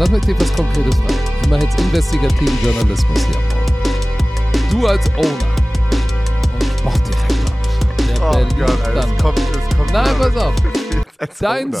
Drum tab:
HH |x-x-x-x-x-x-x-x-|x-x-x-x-x-x-x-x-|x-x-x-x-x-x-x-x-|x-x-x-x-x-x-x-x-|
SD |----o---r---or--|--r-oo--r--ro-r-|----o---r---or--|--r-oo-----ro-r-|
BD |o-o-------o-----|o-----o---o-----|o-o-------o-----|o-----o---o-----|

HH |x-x-x-x-x-x-x-x-|x-x-x-x-x-x-x-x-|x-x-x-x-x-x-x-x-|x-x-x-x-x-x-x-x-|
SD |----o---r---or--|--r-oo-----ro-r-|----o---r---or--|--r-oo-----ro-r-|
BD |o-o-------o-----|o-----o---o-----|o-o-------o-----|o-----o---o-----|